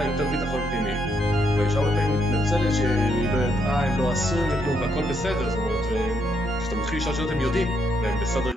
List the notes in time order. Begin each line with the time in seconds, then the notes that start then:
Already playing: F1 F2
0.06 C3 C5
0.19 G#5
0.31 F5
0.44 G#5
0.56 C5
0.69 G#5
0.81 F#5
0.94 G#5
1.06 G#1 G#2 G#5
1.19 C5
1.32 F5
1.44 G#5
1.57 C5
1.70 G#5
1.81 F#5
1.94 G#5
2.07 G#1 G#2 C5
2.20 G#5
2.32 F5
2.45 G#5
2.57 C4 C5
2.70 G#5
2.84 F#5
2.96 G#5
3.09 F#1 F#2 A#5
3.22 D#5
3.35 F#5
3.47 A#5
3.60 D#5
3.72 A#5
3.85 G#5
3.98 A#5
4.10 F#1 F#2 A#5
4.23 E5
4.36 A#5
4.49 E5
4.61 F1 F2 A5
4.75 D#5
4.88 F5
5.02 A5
5.16 A#1 A#2 A#5
5.29 C#5
5.42 F5
5.55 A#5
5.69 C#5
5.81 A#5
5.95 G#5
6.08 A#5
6.21 F3 C#5
6.33 A#5
6.46 F5
6.60 A#5
6.73 C#5
6.86 A#5
7.00 G#5
7.13 A#5
7.26 A#1 A#2 A#5
7.39 C#5
7.52 A#3 F5
7.65 A#5
7.77 C#5
7.90 A#5
8.03 G#5
8.16 A#5
8.28 F3 C#5
8.40 A#5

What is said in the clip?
עם יותר ביטחון פנימי, והאישה הרבה פעמים מתנצלת שהיא לא יודעת, אה, הם לא עשו עם זה כלום והכל בסדר, זאת אומרת, וכשאתה מתחיל לשאול שאלות הם יודעים, והם בסדר